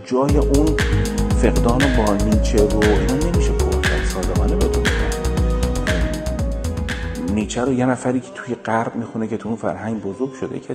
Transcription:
0.29 analog synth pad D#3 G#3 B3 G#4, soft synth lead G#4, kick, closed hi-hat
0.42 closed hi-hat
0.54 analog synth bass G#1, closed hi-hat
0.67 analog synth bass G#1, closed hi-hat
0.80 soft synth lead A#4, kick, clap, closed hi-hat
0.92 analog synth bass G#2, closed hi-hat
1.05 closed hi-hat
1.18 analog synth bass G#1, closed hi-hat
1.31 soft synth lead B4, kick, closed hi-hat
1.44 closed hi-hat
1.56 analog synth bass G#1, closed hi-hat
1.69 analog synth bass F#1, closed hi-hat
1.81 soft synth lead D#5, kick, clap, closed hi-hat
1.94 analog synth bass G#1, closed hi-hat
2.07 closed hi-hat
2.20 analog synth bass G#1, closed hi-hat
2.32 analog synth pad C#3 F#3 F#4 A#4, soft synth lead C#5, kick, closed hi-hat
2.45 closed hi-hat
2.58 analog synth bass F#1, soft synth lead C#5, closed hi-hat
2.70 analog synth bass F#1, closed hi-hat
2.83 soft synth lead A#4, kick, clap, closed hi-hat
2.96 analog synth bass F#1, closed hi-hat
3.09 closed hi-hat
3.21 analog synth bass F#1, closed hi-hat
3.34 soft synth lead G#4, kick, closed hi-hat
3.47 closed hi-hat
3.59 analog synth bass C#2, soft synth lead F#4, closed hi-hat
3.72 analog synth bass C#2, closed hi-hat
3.85 kick, clap, closed hi-hat
3.97 analog synth bass F#1, closed hi-hat
4.10 closed hi-hat
4.23 analog synth bass F#1, closed hi-hat
4.35 analog synth pad D#3 B3 D#5, soft synth lead G#4, kick, closed hi-hat
4.48 closed hi-hat
4.61 analog synth bass B1, closed hi-hat
4.74 analog synth bass B1, closed hi-hat
4.86 soft synth lead A#4, kick, clap, closed hi-hat
4.99 analog synth bass F#1, closed hi-hat
5.12 closed hi-hat
5.25 analog synth bass B1, closed hi-hat
5.37 soft synth lead B4, kick, closed hi-hat
5.50 closed hi-hat
5.63 analog synth bass B1, closed hi-hat
5.75 analog synth bass F#1, closed hi-hat
5.87 soft synth lead D#5, kick, clap, closed hi-hat
6.01 analog synth bass B1, closed hi-hat
6.14 closed hi-hat
6.26 analog synth bass B1, closed hi-hat
6.38 analog synth pad E3 G#3 B3 G#4, soft synth lead C#5, kick, closed hi-hat
6.52 closed hi-hat
6.64 analog synth bass E2, soft synth lead B4, closed hi-hat
6.77 analog synth bass E2, kick, closed hi-hat
6.89 soft synth lead B4, kick, clap, closed hi-hat
7.03 analog synth bass E2, closed hi-hat
7.15 closed hi-hat
7.28 analog synth bass E2, closed hi-hat
7.40 soft synth lead F#4, kick, closed hi-hat
7.53 closed hi-hat
7.66 analog synth bass E2, soft synth lead G#4, closed hi-hat
7.79 analog synth bass B1, closed hi-hat
7.92 kick, clap, closed hi-hat
8.04 analog synth bass B1, closed hi-hat
8.17 closed hi-hat
8.30 analog synth bass E2, closed hi-hat

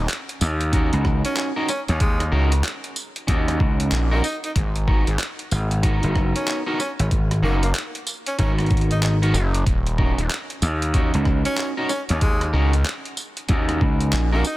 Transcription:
0.09 clap, closed hi-hat
0.29 closed hi-hat
0.41 slap bass D#2, tambourine
0.61 closed hi-hat
0.72 clean electric guitar C#4 D#4 F#4 A#4, kick, closed hi-hat
0.93 slap bass C#2, closed hi-hat
1.05 kick, cross-stick
1.25 tenor saxophone C#4, closed hi-hat
1.37 clap, closed hi-hat
1.56 clean electric guitar C#4 D#4 F#4 A#4
1.69 tenor saxophone C#4, cross-stick, tambourine
1.88 slap bass D#2, tenor saxophone C#4, closed hi-hat
2.00 tenor saxophone G#3, kick, closed hi-hat
2.20 cross-stick, closed hi-hat
2.32 analog synth bass C#2, clean electric guitar C#4 D#4 F#4 A#4
2.52 closed hi-hat
2.64 clap, closed hi-hat
2.84 closed hi-hat
2.96 tambourine
3.16 closed hi-hat
3.27 slap bass D#2, clean electric guitar C#4 D#4 F#4 A#4, kick, closed hi-hat
3.48 cross-stick, closed hi-hat
3.60 slap bass C#2, kick
3.80 closed hi-hat
3.92 analog synth bass A#1, clap, closed hi-hat
4.11 tenor saxophone A#3, clean electric guitar C#4 D#4 F#4 A#4
4.24 tenor saxophone D#4, tambourine
4.44 tenor saxophone D#4, closed hi-hat
4.56 analog synth bass G#1, kick, closed hi-hat
4.76 closed hi-hat
4.87 clean electric guitar B3 D#4 F#4 A#4, kick
5.07 analog synth bass G#1, closed hi-hat
5.19 clap, closed hi-hat
5.39 closed hi-hat
5.51 slap bass G#1, tambourine
5.71 closed hi-hat
5.83 clean electric guitar B3 D#4 F#4 A#4, kick, closed hi-hat
6.03 slap bass F#1, closed hi-hat
6.15 kick, cross-stick
6.36 tenor saxophone C#4, closed hi-hat
6.48 clap, closed hi-hat
6.66 clean electric guitar B3 D#4 F#4 A#4
6.80 tenor saxophone C#4, cross-stick, tambourine
6.99 slap bass G#1, tenor saxophone C#4, closed hi-hat
7.11 kick, closed hi-hat
7.31 cross-stick, closed hi-hat
7.43 analog synth bass F#1, tenor saxophone A#3, clean electric guitar B3 D#4 F#4 A#4
7.63 tenor saxophone A#3, closed hi-hat
7.75 clap, closed hi-hat
7.95 closed hi-hat
8.07 tambourine
8.26 tenor saxophone C#4, closed hi-hat
8.38 slap bass G#1, clean electric guitar B3 D#4 F#4 A#4, tenor saxophone C#4, kick, closed hi-hat
8.59 cross-stick, closed hi-hat
8.60 closed hi-hat
8.66 closed hi-hat
8.70 kick, closed hi-hat
8.77 closed hi-hat
8.81 closed hi-hat
8.91 tenor saxophone D#4, closed hi-hat
9.02 tenor saxophone D#4, clap, closed hi-hat
9.22 clean electric guitar B3 D#4 F#4 A#4, closed hi-hat
9.34 analog synth bass F#1, tambourine
9.54 closed hi-hat
9.66 analog synth bass D#1, kick, closed hi-hat
9.87 closed hi-hat
9.98 clean electric guitar C#4 D#4 F#4 A#4, kick
10.18 analog synth bass D#1, closed hi-hat
10.30 clap, closed hi-hat
10.50 closed hi-hat
10.62 slap bass D#2, tambourine
10.82 closed hi-hat
10.94 clean electric guitar C#4 D#4 F#4 A#4, kick, closed hi-hat
11.14 slap bass C#2, closed hi-hat
11.25 kick, cross-stick
11.45 tenor saxophone C#4, closed hi-hat
11.57 clap, closed hi-hat
11.77 clean electric guitar C#4 D#4 F#4 A#4
11.89 tenor saxophone C#4, cross-stick, tambourine
12.09 slap bass D#2, tenor saxophone C#4, closed hi-hat
12.21 tenor saxophone G#3, kick, closed hi-hat
12.41 cross-stick, closed hi-hat
12.53 analog synth bass C#2, clean electric guitar C#4 D#4 F#4 A#4
12.73 closed hi-hat
12.85 clap, closed hi-hat
13.05 closed hi-hat
13.17 tambourine
13.37 closed hi-hat
13.49 slap bass D#2, clean electric guitar C#4 D#4 F#4 A#4, kick, closed hi-hat
13.69 cross-stick, closed hi-hat
13.81 slap bass C#2, kick
14.01 closed hi-hat
14.13 analog synth bass A#1, clap, closed hi-hat
14.32 tenor saxophone A#3, clean electric guitar C#4 D#4 F#4 A#4
14.45 tenor saxophone D#4, tambourine

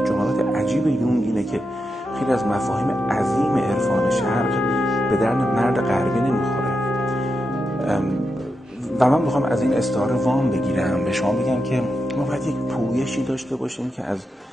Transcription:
Already playing: tuba C2, trombone C4, euphonium D#4, french horn section D#4, flugelhorn C5
1.47 flugelhorn F4
2.05 tuba C2, trombone C3, euphonium C4, french horn section E4, flugelhorn G4
2.63 trombone A#2
3.16 euphonium C4, french horn section G4
3.71 euphonium A#3, flugelhorn C5
4.23 trombone A#2, euphonium C4, french horn section E4, flugelhorn G#4
4.76 trombone C3
5.24 trombone C3, euphonium C4, french horn section F4, flugelhorn G4
5.77 flugelhorn F4
6.29 euphonium C4, french horn section G4, flugelhorn G#4
6.86 french horn section F4
7.47 trombone D#3, euphonium C4, french horn section D#4
8.84 tuba C2, trombone C3, euphonium C4, french horn section D#4, flugelhorn C5

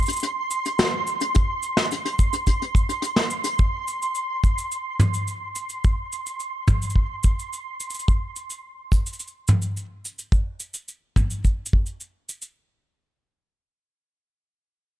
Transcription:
Already playing: synth texture C6
0.02 cabasa
0.06 closed hi-hat, cabasa
0.09 cabasa
0.13 cabasa
0.16 cabasa
0.20 closed hi-hat, cabasa
0.23 cabasa
0.51 cabasa
0.66 closed hi-hat, cabasa
0.79 snare, closed hi-hat, cabasa
1.07 cabasa
1.21 closed hi-hat, cabasa
1.35 kick, closed hi-hat, cabasa
1.63 cabasa
1.77 snare
1.91 closed hi-hat, cabasa
2.05 closed hi-hat
2.19 kick, cabasa
2.33 closed hi-hat, cabasa
2.47 kick, closed hi-hat, cabasa
2.62 closed hi-hat
2.75 kick, cabasa
2.89 closed hi-hat, cabasa
3.02 closed hi-hat, cabasa
3.16 snare
3.30 cabasa
3.44 closed hi-hat, cabasa
3.59 kick, cabasa
3.88 cabasa
4.02 cabasa
4.15 cabasa
4.44 kick, cabasa
4.58 cabasa
4.72 cabasa
5.00 mid tom, cabasa
5.14 cabasa
5.28 cabasa
5.55 cabasa
5.70 cabasa
5.84 kick, cabasa
6.12 cabasa
6.26 cabasa
6.40 cabasa
6.68 kick, mid tom, cabasa
6.82 cabasa
6.90 cabasa
6.96 kick
7.23 kick, cabasa
7.39 cabasa
7.53 cabasa
7.80 cabasa
7.90 cabasa
7.94 cabasa
7.99 cabasa
8.08 kick, cabasa
8.36 cabasa
8.50 cabasa
8.92 kick, cabasa
9.06 cabasa
9.13 cabasa
9.19 cabasa
9.27 cabasa
9.48 mid tom, cabasa
9.62 cabasa
9.77 cabasa
10.05 cabasa
10.19 cabasa
10.32 kick, cabasa
10.60 cabasa
10.74 cabasa
10.88 cabasa
11.16 kick, mid tom, cabasa
11.30 cabasa
11.45 kick, cabasa
11.66 cabasa
11.73 kick
11.86 cabasa
12.00 cabasa
12.29 cabasa
12.42 cabasa

